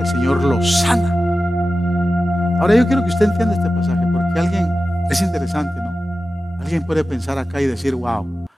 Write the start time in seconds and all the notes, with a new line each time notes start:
Already playing: F2 F3 F5
5.70 F2 F3 C4
6.78 F5
6.90 G#4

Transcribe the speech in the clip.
el Señor lo sana. Ahora yo quiero que usted entienda este pasaje, porque alguien, es interesante, ¿no? Alguien puede pensar acá y decir, wow,